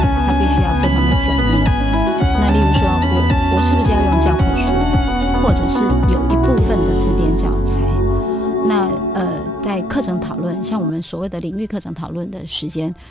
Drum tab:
CC |----------------|----------------|----------------|x---------------|
HH |x-xxx-xxx-xxx-xx|x-xxx-xxx-xxx-xx|x-xxx-xxx-xxx-xx|----------------|
BD |o---o---o---o---|o---o---o---o---|o---o---o---o---|o---------------|

CC |----------------|
HH |----------------|
BD |----------------|